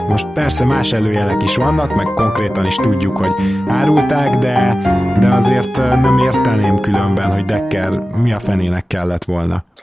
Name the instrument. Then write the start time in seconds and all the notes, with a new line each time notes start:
grand piano
Already playing: G#5
0.00 G#4
0.11 F3 A#3 D4 G4 G5
0.40 D#2
0.57 G#4 G#5
0.69 D#3 G3 D#4 A#4 A#5
1.00 A#2
1.16 G#4 G#5
1.30 D#3 G3 D#4 A#4 A#5
1.47 C5 C6
1.60 D#2 A#4 A#5
1.90 D#3 G3 D#4 A#4 A#5
2.06 C5 C6
2.19 A#2 D5 D6
2.35 C5 C6
2.49 D#3 G3 D#4
2.65 A#4 A#5
2.78 C3 C5 C6
3.08 D#3 G3 D#4
3.24 A#4 A#5
3.38 G2
3.67 D#3 G3 D#4
3.83 G#4 G#5
3.97 C3 G4 G5
4.26 D#3 G3 D#4 G#4 G#5
4.56 G2 G4 G5
4.85 F#1 F#2 F4 F5
5.15 G2
5.32 G4 G5
5.45 D3 G3 B3 G#4 G#5
5.74 D2
5.92 G4 G5
6.04 D3 G3 B3 B4 B5
6.21 C5 C6
6.34 C3 A#4 A#5
6.64 D#3 G3 C4 G#4 G#5
6.94 A#2 G4 G5
7.23 F3 A#3 D4 F4 F5
7.53 D#3 D#4 D#5
7.83 G3 A#3 D#4
8.13 A#2
8.43 G3 A#3 D#4